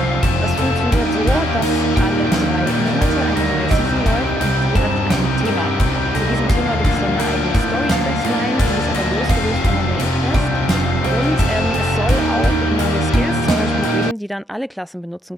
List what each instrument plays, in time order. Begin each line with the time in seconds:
Already playing: picked electric bass C2, overdriven electric guitar F2 C3, distorted electric guitar F3 A3 C4 F4, felt piano C5
0.04 lead electric guitar F5
0.11 lead electric guitar F5
0.22 picked electric bass F1, overdriven electric guitar F2 C3, distorted electric guitar F3 A3 C4 F4, lead electric guitar A5, kick, crash
0.31 lead electric guitar A5
0.38 lead electric guitar A5
0.46 lead electric guitar A5
0.55 picked electric bass F1, overdriven electric guitar F2, distorted electric guitar F3, felt piano A4, lead electric guitar A5, crash
0.59 overdriven electric guitar C3, distorted electric guitar A3 C4 F4, lead electric guitar A5
0.70 lead electric guitar A5
0.78 lead electric guitar A5
0.88 lead electric guitar A5
0.92 picked electric bass D#2, distorted electric guitar D#3 G3 A#3 D#4, lead electric guitar G5, kick, crash
1.00 lead electric guitar G5
1.06 lead electric guitar G5
1.14 lead electric guitar G5
1.21 lead electric guitar G5
1.27 picked electric bass D#2, distorted electric guitar D#3 G3 A#3 D#4, lead electric guitar G5, kick, crash
1.35 lead electric guitar G5
1.43 lead electric guitar G5
1.50 lead electric guitar G5
1.61 picked electric bass D#2, distorted electric guitar D#3 G3 A#3 D#4, felt piano A#4, crash
1.96 picked electric bass A#2, distorted electric guitar D#3 G3 A#3 D#4, lead electric guitar G5, kick, crash
2.03 lead electric guitar G5
2.12 lead electric guitar G5
2.18 lead electric guitar G5
2.27 lead electric guitar G5
2.31 picked electric bass D#2, distorted electric guitar D#3 G3 A#3 D#4, felt piano D#4, lead electric guitar G5, snare, crash
2.42 lead electric guitar G5
2.49 lead electric guitar G5
2.57 lead electric guitar G5
2.64 picked electric bass A#2, distorted electric guitar D#3 G3 A#3, lead electric guitar D5 G5, crash
2.68 distorted electric guitar D#4, lead electric guitar G5
2.73 lead electric guitar D5
2.78 lead electric guitar D5 G5
2.85 lead electric guitar D5 G5, snare
2.95 lead electric guitar D5 G5
3.01 picked electric bass D#2, distorted electric guitar D#3 G3 A#3 D#4, felt piano A#4, lead electric guitar D5 G5, kick, crash
3.09 lead electric guitar D5 G5
3.17 lead electric guitar D5 G5
3.24 lead electric guitar D5 G5
3.32 picked electric bass D2, distorted electric guitar D#3 G3 A#3, lead electric guitar D#5 G5
3.37 distorted electric guitar D#4, crash
3.43 lead electric guitar D#5
3.50 lead electric guitar D#5
3.57 lead electric guitar D#5
3.65 lead electric guitar D#5
3.70 picked electric bass C2, distorted electric guitar C3 G3 C4 D#4, felt piano D#5, lead electric guitar G5, kick, crash
3.78 lead electric guitar G5
3.86 lead electric guitar G5
3.93 lead electric guitar G5
4.00 lead electric guitar G5
4.05 picked electric bass C2, distorted electric guitar C3 G3 C4 D#4, lead electric guitar G5, kick, crash
4.16 lead electric guitar G5
4.25 lead electric guitar G5
4.31 lead electric guitar G5
4.40 picked electric bass C2, distorted electric guitar C3 G3 C4 D#4, lead electric guitar G5, crash
4.47 lead electric guitar G5
4.54 lead electric guitar G5
4.62 lead electric guitar G5
4.70 lead electric guitar G5
4.75 picked electric bass G2, distorted electric guitar C3 G3 C4 D#4, felt piano C5, lead electric guitar A5, kick, crash
4.83 lead electric guitar A5
4.89 lead electric guitar A5
4.96 lead electric guitar A5
5.04 lead electric guitar A5
5.10 picked electric bass C2, distorted electric guitar C3 G3 C4 D#4, lead electric guitar G5, snare, crash
5.17 lead electric guitar G5
5.25 lead electric guitar G5
5.33 lead electric guitar G5
5.41 picked electric bass G2, distorted electric guitar C3, felt piano A#4, lead electric guitar G5
5.45 distorted electric guitar G3 C4 D#4, lead electric guitar G5, crash
5.56 lead electric guitar G5
5.63 lead electric guitar G5
5.71 lead electric guitar G5
5.79 picked electric bass C2, distorted electric guitar C3 G3 C4 D#4, lead electric guitar G5, kick, crash
5.87 lead electric guitar G5
5.95 lead electric guitar G5
6.03 lead electric guitar G5
6.11 picked electric bass C2, distorted electric guitar C3, felt piano A4, lead electric guitar D#5 G5
6.15 distorted electric guitar G3 C4 D#4, crash
6.22 lead electric guitar D#5
6.29 lead electric guitar D#5
6.37 lead electric guitar D#5
6.44 lead electric guitar D#5
6.49 picked electric bass D2, overdriven electric guitar A#2, distorted electric guitar D3 F3 A#3 D4, lead electric guitar F5, kick, crash
6.57 lead electric guitar F5
6.66 lead electric guitar F5
6.73 lead electric guitar F5
6.82 picked electric bass D2, overdriven electric guitar A#2, distorted electric guitar D3 F3, lead electric guitar F5, kick, crash
6.86 distorted electric guitar A#3 D4, lead electric guitar F5
6.97 lead electric guitar F5
7.06 lead electric guitar F5
7.14 lead electric guitar F5
7.19 picked electric bass D2, overdriven electric guitar A#2, distorted electric guitar D3 F3 A#3 D4, felt piano A#4, lead electric guitar G5, crash
7.28 lead electric guitar G5
7.35 lead electric guitar G5
7.44 lead electric guitar G5
7.52 picked electric bass A2, overdriven electric guitar A#2, distorted electric guitar D3 F3 A#3 D4, lead electric guitar G5, kick, crash
7.59 lead electric guitar G5
7.68 lead electric guitar G5
7.75 lead electric guitar G5
7.83 lead electric guitar G5
7.89 picked electric bass D2, overdriven electric guitar A#2, distorted electric guitar D3 F3 A#3 D4, felt piano F5, lead electric guitar F5, snare, crash
7.98 lead electric guitar F5
8.05 lead electric guitar F5
8.12 lead electric guitar F5
8.20 distorted electric guitar D3, lead electric guitar F5
8.24 picked electric bass A2, overdriven electric guitar A#2, distorted electric guitar F3 A#3 D4, lead electric guitar D5, crash
8.33 lead electric guitar D5
8.42 lead electric guitar D5
8.49 lead electric guitar D5
8.58 picked electric bass D2, overdriven electric guitar A#2, distorted electric guitar D3 F3 A#3 D4, felt piano A#4, lead electric guitar D5, kick, crash
8.65 lead electric guitar D5
8.73 lead electric guitar D5
8.82 lead electric guitar D5
8.90 distorted electric guitar D3, lead electric guitar D5
8.94 picked electric bass D2, overdriven electric guitar A#2, distorted electric guitar F3 A#3 D4, lead electric guitar D#5, crash
9.03 lead electric guitar D#5
9.10 lead electric guitar D#5
9.17 lead electric guitar D#5
9.24 lead electric guitar D#5
9.29 picked electric bass F1, distorted electric guitar F2 C3 F3 A3 C4, felt piano F5, lead electric guitar F5, kick, crash
9.37 lead electric guitar F5
9.44 lead electric guitar F5
9.52 lead electric guitar F5
9.60 distorted electric guitar F2, lead electric guitar F5
9.64 picked electric bass F1, distorted electric guitar C3 F3 A3 C4, lead electric guitar F5, kick, crash
9.73 lead electric guitar F5
9.82 lead electric guitar F5
9.88 lead electric guitar F5
9.99 picked electric bass F1, distorted electric guitar F2 C3 F3 A3 C4, crash
10.34 picked electric bass C2, distorted electric guitar F2 C3 F3 A3 C4, felt piano D5, lead electric guitar G5, kick, crash
10.42 lead electric guitar G5
10.49 lead electric guitar G5
10.56 lead electric guitar G5
10.63 lead electric guitar G5
10.69 picked electric bass F1, distorted electric guitar F2 C3 F3 A3 C4, lead electric guitar F5, snare, crash
10.77 lead electric guitar F5
10.84 lead electric guitar F5
10.92 lead electric guitar F5
10.98 lead electric guitar F5
11.04 picked electric bass C2, distorted electric guitar F2 C3 F3 A3 C4, felt piano C5, lead electric guitar G5, crash
11.11 lead electric guitar G5
11.19 lead electric guitar G5, snare
11.26 lead electric guitar G5
11.32 lead electric guitar G5
11.38 picked electric bass F1, distorted electric guitar F2 C3 F3 A3 C4, lead electric guitar A5, kick, crash
11.47 lead electric guitar A5
11.55 lead electric guitar A5
11.63 lead electric guitar A5
11.71 picked electric bass F1, distorted electric guitar F2 C3 F3 A3, felt piano A4, lead electric guitar A5, crash
11.76 distorted electric guitar C4
11.80 lead electric guitar A5
11.87 lead electric guitar A5
11.96 lead electric guitar A5
12.03 lead electric guitar A5
12.08 picked electric bass D#2, distorted electric guitar D#3 G3 A#3 D#4, lead electric guitar G5, kick, crash
12.17 lead electric guitar G5
12.23 lead electric guitar G5
12.30 lead electric guitar G5
12.39 lead electric guitar G5
12.43 picked electric bass D#2, distorted electric guitar D#3 G3 A#3 D#4, lead electric guitar G5, kick, crash
12.53 lead electric guitar G5
12.60 lead electric guitar G5
12.67 lead electric guitar G5
12.78 picked electric bass D#2, distorted electric guitar D#3 G3 A#3 D#4, felt piano A#4, crash
13.13 picked electric bass A#2, distorted electric guitar D#3 G3 A#3 D#4, lead electric guitar G5, kick, crash
13.21 lead electric guitar G5
13.30 lead electric guitar G5
13.37 lead electric guitar G5
13.44 felt piano D#5, lead electric guitar G5
13.48 picked electric bass D#2, distorted electric guitar D#3 G3 A#3 D#4, lead electric guitar G5, snare, crash
13.59 lead electric guitar G5
13.67 lead electric guitar G5
13.74 lead electric guitar G5
13.82 picked electric bass A#2, distorted electric guitar D#3 G3 A#3 D#4, lead electric guitar G5, crash
13.90 lead electric guitar G5
13.97 lead electric guitar G5
14.01 lead electric guitar G5, snare